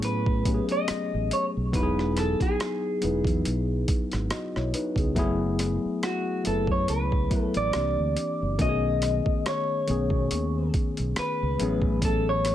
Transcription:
Already playing: fingered electric bass A2, tine electric piano F#3 A3 B3 C#4 G#4
0.02 clean electric guitar B4, closed hi-hat
0.26 kick
0.43 tine electric piano F#3 A3 B3 C#4, kick, closed hi-hat
0.48 tine electric piano G4
0.54 tine electric piano G#4
0.69 clean electric guitar D#5, closed hi-hat
0.88 muted fingered electric bass stroke, cross-stick, closed hi-hat
1.14 fingered electric bass A1
1.31 clean electric guitar C#5, closed hi-hat
1.57 fingered electric bass B1
1.72 fingered electric bass E1, tine electric piano F#3 B3 D#4 E4, clean electric guitar B4, kick, closed hi-hat
1.76 tine electric piano G4
1.83 tine electric piano G#4
1.99 cross-stick
2.17 clean electric guitar A4, cross-stick, closed hi-hat
2.40 clean electric guitar G#4, muted fingered electric bass stroke, kick, closed hi-hat
2.60 cross-stick, closed hi-hat
3.01 fingered electric bass E1, tine electric piano F#3 B3 D#4 E4, closed hi-hat
3.05 tine electric piano B4
3.25 fingered electric bass E2, kick, closed hi-hat
3.45 fingered electric bass B1, closed hi-hat
3.88 kick, closed hi-hat
4.12 fingered electric bass G#1, cross-stick, closed hi-hat
4.30 tine electric piano F#4 D#5, cross-stick, closed hi-hat
4.56 fingered electric bass B1, tine electric piano E4 C#5, cross-stick
4.74 tine electric piano D#4 B4, closed hi-hat
4.96 fingered electric bass C#2, tine electric piano B3 G#4, kick, closed hi-hat
5.15 fingered electric bass F#1, tine electric piano F#3 A3 B3 E4, kick, closed hi-hat
5.19 tine electric piano G#4
5.59 cross-stick, closed hi-hat
5.85 muted fingered electric bass stroke
6.03 clean electric guitar F#4, cross-stick, closed hi-hat
6.44 fingered electric bass F#1, tine electric piano F#3 A3 B3 E4, clean electric guitar A4, closed hi-hat
6.48 tine electric piano B4
6.67 fingered electric bass F#2, kick
6.71 clean electric guitar C#5
6.88 fingered electric bass C#2, clean electric guitar B4, closed hi-hat
7.12 kick
7.29 tine electric piano F#3 A3 B3 E4, kick, closed hi-hat
7.34 tine electric piano B4
7.42 clean electric guitar A4
7.54 fingered electric bass A1, clean electric guitar D5, closed hi-hat
7.72 fingered electric bass C2, tine electric piano E3 A#3 C4 D4, cross-stick, closed hi-hat
7.76 tine electric piano G4
7.99 fingered electric bass D2
8.17 closed hi-hat
8.42 fingered electric bass F#1
8.58 fingered electric bass B1, tine electric piano D#3 A3 B3 C#4, clean electric guitar D#5, kick, closed hi-hat
8.62 tine electric piano F#4
8.69 tine electric piano G#4
9.02 cross-stick, closed hi-hat
9.26 kick
9.46 clean electric guitar C#5, cross-stick, closed hi-hat
9.87 fingered electric bass B1, tine electric piano D#3 A3 B3 C#4, closed hi-hat
9.91 tine electric piano G#4
10.10 fingered electric bass B2, kick
10.31 fingered electric bass D#2, closed hi-hat
10.74 kick, closed hi-hat
10.97 fingered electric bass B1, closed hi-hat
11.16 clean electric guitar B4, muted fingered electric bass stroke, cross-stick, closed hi-hat
11.42 fingered electric bass C#2
11.58 fingered electric bass A1, tine electric piano F#3 A3 B3 C#4, closed hi-hat
11.62 tine electric piano G#4
11.82 kick
12.02 clean electric guitar A4, kick, closed hi-hat
12.29 clean electric guitar C#5
12.45 cross-stick, closed hi-hat

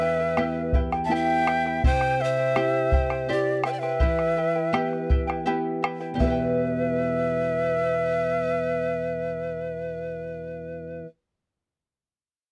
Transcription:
Already playing: nylon-string guitar E2, pan flute B4, quena E5
0.00 charango E4 B4 E5 G5
0.19 charango E4 B4 G5
0.37 nylon-string guitar B3 E4 G4, charango E4 G4 B4 E5 G5, bombo rim
0.73 charango E4 B4 E5 G5, bombo low
0.92 charango E4 B4 G5, bombo rim
1.05 nylon-string guitar B3, pan flute E5, quena A5
1.09 nylon-string guitar E4 G4, charango E4 G4 B4 E5 G5
1.13 pan flute E5, quena G5
1.47 charango E4 B4 E5 G5, bombo rim
1.65 charango E4 B4 G5, bombo rim
1.84 nylon-string guitar C3, charango E4 G4 C5 E5 G5, pan flute C5, quena G5, bombo low
2.01 bombo rim
2.19 charango E4 C5 E5 G5, quena E5
2.24 pan flute C5
2.38 charango E4 C5 G5
2.56 nylon-string guitar C4 E4 G4, charango E4 G4 C5 E5 G5, bombo rim
2.92 charango E4 C5 E5 G5, bombo low
3.10 charango E4 C5 G5, bombo rim
3.29 nylon-string guitar C4 E4 G4, charango E4 G4 C5 E5 G5, pan flute G4, quena D5
3.64 charango E4 C5 E5 G5, pan flute B4, quena E5, bombo rim
3.70 pan flute D5, quena G5
3.80 charango E4 C5 G5, pan flute B4, quena E5, bombo rim
4.00 nylon-string guitar E3, charango E4 G4 B4 E5 G5, bombo low
4.19 bombo rim
4.37 charango E4 B4 E5 G5
4.55 charango E4 B4 G5
4.73 nylon-string guitar B3 E4 G4, charango E4 G4 B4 E5 G5, bombo rim
4.93 bombo rim
5.10 charango E4 B4 E5 G5, bombo low
5.27 charango E4 B4 G5, bombo rim
5.46 nylon-string guitar B3 E4 G4, charango E4 G4 B4 E5 G5, bombo rim
5.82 charango E4 B4 E5 G5, bombo rim
6.01 charango E4 B4 G5
6.14 nylon-string guitar E2 B2, charango G4
6.19 nylon-string guitar E3 B3 G4, pan flute B4, quena E5, charango E5, bombo low
6.24 charango E4 B4, nylon-string guitar B4
6.30 charango G5

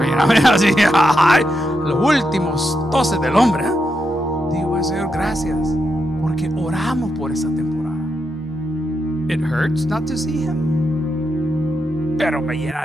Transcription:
Already playing: synth drone D#2 D#3, ambient pad D#4 F4 A#4
5.13 synth drone D#2 D#3, ambient pad D#4, impact
7.14 ambient pad F4
7.71 ambient pad C5

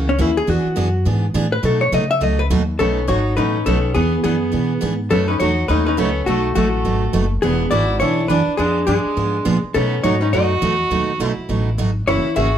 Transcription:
Already playing: upright bass C#2
0.09 hollow-body jazz guitar C#4
0.18 upright bass D#2, steel-string acoustic guitar C#3 E3 A#3 C#4 F#4, hollow-body jazz guitar E4
0.37 hollow-body jazz guitar G#4
0.47 upright bass E2, steel-string acoustic guitar E3 B3 D4 G#4, hollow-body jazz guitar F#4
0.65 muted upright bass stroke
0.76 upright bass F#2, steel-string acoustic guitar E3 B3 D4 G#4
1.05 upright bass G#2, steel-string acoustic guitar E3 B3 D4 G#4
1.34 upright bass A2, steel-string acoustic guitar E3 B3 D4 G#4
1.52 hollow-body jazz guitar B4
1.63 steel-string acoustic guitar B2 F#3 A3 D#4 F#4, upright bass B2, hollow-body jazz guitar A4
1.81 hollow-body jazz guitar C#5
1.92 steel-string acoustic guitar B2 F#3 A3 D#4 F#4, upright bass C#3, hollow-body jazz guitar D#5
2.11 hollow-body jazz guitar E5
2.21 upright bass C#2, steel-string acoustic guitar B2 F#3 A3 D#4 F#4, hollow-body jazz guitar D#5
2.39 hollow-body jazz guitar B4
2.50 upright bass D#2, steel-string acoustic guitar B2 F#3 A3 D#4 F#4
2.79 upright bass B1, steel-string acoustic guitar B2 F#3 A3 D#4 F#4, fiddle B3, hollow-body jazz guitar C#4 A4
3.07 upright bass G#1, steel-string acoustic guitar B2 F#3 A3 D#4 F#4, fiddle D#4, hollow-body jazz guitar F#4 C#5
3.37 upright bass A1, steel-string acoustic guitar B2 F#3 A3 D#4 F#4, fiddle C#4, hollow-body jazz guitar D#4 B4
3.65 upright bass B1, steel-string acoustic guitar B2 F#3 A3 D#4 F#4, fiddle B3, hollow-body jazz guitar C#4 A4
3.94 upright bass E2, steel-string acoustic guitar E3 B3 D4 G#4, fiddle B3, hollow-body jazz guitar B3 G#4
4.24 upright bass F#2, steel-string acoustic guitar E3 B3 D4 G#4, fiddle B3, hollow-body jazz guitar B3 G#4
4.52 upright bass B2, steel-string acoustic guitar E3 B3 D4 G#4
4.81 upright bass G#2, steel-string acoustic guitar E3 B3 D4 G#4
5.10 upright bass F#2, steel-string acoustic guitar B2 F#3 A3 D#4 F#4, fiddle B3, hollow-body jazz guitar C#4 A4
5.28 fiddle C#4, hollow-body jazz guitar D#4 B4
5.39 upright bass E2, steel-string acoustic guitar B2 F#3 A3 D#4 F#4, fiddle D#4, hollow-body jazz guitar F#4 C#5
5.68 upright bass D#2, steel-string acoustic guitar B2 F#3 A3 D#4 F#4, fiddle C#4, hollow-body jazz guitar D#4 B4
5.85 fiddle C#4, hollow-body jazz guitar D#4 B4
5.96 upright bass C#2, steel-string acoustic guitar B2 F#3 A3 D#4 F#4, fiddle B3, hollow-body jazz guitar C#4 A4
6.25 upright bass B1, steel-string acoustic guitar B2 F#3 A3 D#4 F#4, fiddle A3, hollow-body jazz guitar A3 F#4
6.55 upright bass A1, steel-string acoustic guitar B2 F#3 A3 D#4 F#4, fiddle A3, hollow-body jazz guitar A3 F#4
6.85 upright bass G#1, steel-string acoustic guitar B2 F#3 A3 D#4 F#4
7.13 upright bass F#1, steel-string acoustic guitar B2 F#3 A3 D#4 F#4
7.42 upright bass E1, steel-string acoustic guitar E3 B3 D4 G#4, fiddle B3, hollow-body jazz guitar B3 G#4
7.71 upright bass G#1, steel-string acoustic guitar E3 B3 D4 G#4, fiddle E4, hollow-body jazz guitar F#4 D5
8.00 upright bass B1, steel-string acoustic guitar E3 B3 D4 G#4, fiddle D4, hollow-body jazz guitar E4 C#5
8.28 upright bass F#2, steel-string acoustic guitar E3 B3 D4 G#4, fiddle D4, hollow-body jazz guitar D4 B4
8.47 muted upright bass stroke
8.57 upright bass F2, steel-string acoustic guitar F3 B3 D4 G#4, fiddle G#3, hollow-body jazz guitar D4 G#4
8.87 upright bass G2, steel-string acoustic guitar F3 B3 D4 G#4, fiddle G#3, hollow-body jazz guitar D4 G#4
9.05 muted upright bass stroke
9.17 upright bass G#2, steel-string acoustic guitar F3 B3 D4 G#4
9.45 upright bass A#2, steel-string acoustic guitar F3 B3 D4 G#4
9.64 muted upright bass stroke
9.74 steel-string acoustic guitar B2 F#3 A3 D#4 F#4, upright bass B2, fiddle B3, hollow-body jazz guitar C#4 A4
10.02 upright bass G#2, steel-string acoustic guitar B2 F#3 A3 D#4 F#4, fiddle D#4, hollow-body jazz guitar F#4 C#5
10.20 fiddle C#4, hollow-body jazz guitar D#4 B4
10.32 upright bass F#2, steel-string acoustic guitar B2 F#3 A3 D#4 F#4, fiddle F#4, hollow-body jazz guitar F#4 D#5
10.62 upright bass E2, steel-string acoustic guitar B2 F#3 A3 D#4 F#4
10.90 upright bass D#2, steel-string acoustic guitar B2 F#3 A3 D#4 F#4
11.20 upright bass B1, steel-string acoustic guitar B2 F#3 A3 D#4 F#4
11.27 fiddle E4, hollow-body jazz guitar C#5
11.37 muted upright bass stroke
11.49 upright bass A1, steel-string acoustic guitar B2 F#3 A3 D#4 F#4
11.78 upright bass G#1, steel-string acoustic guitar B2 F#3 A3 D#4 F#4
12.07 upright bass F#1, steel-string acoustic guitar C#3 E3 A#3 C#4 F#4, fiddle E4, hollow-body jazz guitar E4 C#5
12.25 muted upright bass stroke
12.36 upright bass G#1, steel-string acoustic guitar C#3 E3 A#3 C#4 F#4, fiddle F#4, hollow-body jazz guitar G#4 E5

